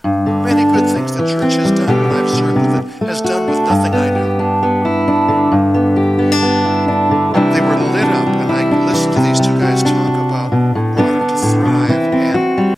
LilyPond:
\new Staff \with { instrumentName = "Steel-string acoustic guitar" } { \time 4/4 \key g \major \tempo 4 = 132 << { r4 d'8 b8 r4 c'8 g8 | <d g b g'>2 r4 fis'8 d'8 | r8 b8 g'8 d'8 b8 e'8 d'4 | r8 b8 g'8 b16 d'16 b8 e'8 d'4 |
<e g d' e'>8 g8 fis'8 d'8 g8 e'8 d'4 | r8 g8 fis'8 d'2~ d'8 | <d b d'>8 d'4. <e c' e'>8 c'8 fis'8 g8 | } \\ { g,8 d4. c8 e4. | b,8 d8 b,8 c8 r8 a4. | g,2.~ g,8 d8 | g,2.~ g,8 d8 |
c2.~ c8 e8 | c2. b,8 a,8 | g,4 a,8 b,8 c4 e4 | } >> }